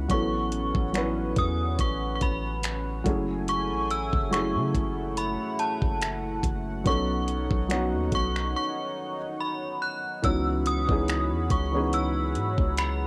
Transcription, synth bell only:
0.11 1.33 C#6 medium
1.38 1.81 D#6 loud
1.81 2.14 C#6 loud
2.15 2.22 C#6 medium
2.22 3.02 B5 medium
3.49 3.92 C#6 loud
3.91 4.34 E6 loud
4.33 5.20 C#6 medium
5.18 5.61 B5 medium
5.59 6.40 A5 medium
6.87 8.14 C#6 loud
8.15 8.55 C#6 loud
8.56 9.78 C#6 medium
9.40 9.83 B5 medium
9.82 10.21 F#6 medium
10.24 10.38 E6 medium
10.67 11.54 D#6 medium
11.51 11.95 C#6 medium
11.94 12.80 E6 medium
12.78 13.07 B5 medium

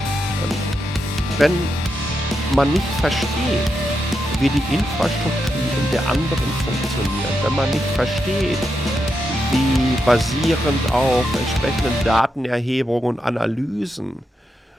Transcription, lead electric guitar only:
0.00 0.29 G5 loud
2.79 2.90 G5 loud
2.90 3.02 A5 medium
3.02 3.11 G5 loud
3.13 3.25 G5 loud
3.25 3.37 A5 medium
3.37 3.46 G5 medium
3.47 3.89 D5 loud
4.15 4.24 C6 loud
4.26 4.37 A5 loud
4.37 4.47 G5 loud
4.48 4.59 A5 loud
4.59 4.71 G5 loud
4.71 4.81 F5 loud
4.83 4.93 G5 loud
4.93 5.05 F5 loud
5.05 5.14 D5 medium
5.15 5.27 F5 loud
5.27 5.38 D5 medium
5.38 5.48 C5 loud
5.50 5.71 D5 loud
5.74 6.16 C5 loud
7.07 7.17 C6 loud
7.19 7.29 G5 loud
7.29 7.40 D5 loud
7.42 7.51 C6 medium
7.53 7.63 G5 loud
7.65 7.74 D5 loud
7.75 8.62 D5 loud
8.89 9.09 D5 medium
9.11 9.32 F5 loud
9.33 9.54 G5 loud
9.55 9.76 A5 medium
9.78 10.21 F5 loud
11.13 11.24 D6 loud
11.24 11.34 C6 loud
11.35 11.47 A5 medium
11.47 11.57 G5 loud
11.58 11.68 A5 loud
11.68 11.80 G5 loud
11.80 11.90 F5 loud
11.90 12.02 D5 loud
12.02 12.14 F5 loud
12.14 12.21 D5 loud

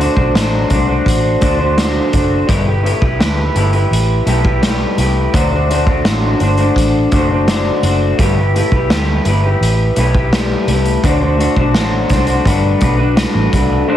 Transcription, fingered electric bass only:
0.16 0.31 B1 medium
0.34 0.63 A1 medium
0.70 0.99 C2 medium
1.06 1.35 A1 medium
1.42 1.99 D2 medium
2.13 2.42 F#1 medium
2.48 2.91 G1 medium
3.02 3.16 B1 medium
3.20 3.48 D2 medium
3.55 3.84 G1 medium
3.91 4.20 A1 medium
4.26 4.84 B1 medium
4.98 5.26 C2 medium
5.34 6.06 D2 medium
6.05 6.33 A1 medium
6.40 6.69 G1 medium
6.76 7.05 A1 medium
7.12 7.69 F#1 medium
7.83 8.11 F#1 medium
8.18 8.61 G1 medium
8.72 8.86 B1 medium
8.90 9.18 D2 medium
9.25 9.54 G1 medium
9.61 9.89 A1 medium
9.97 10.54 B1 medium
10.67 10.96 C2 medium
11.03 11.46 D2 medium
11.56 11.74 B1 medium
11.74 12.03 A1 medium
12.10 12.39 C2 medium
12.45 12.74 G1 loud
12.81 13.24 B1 medium
13.35 13.49 A1 medium
13.53 13.81 C2 medium

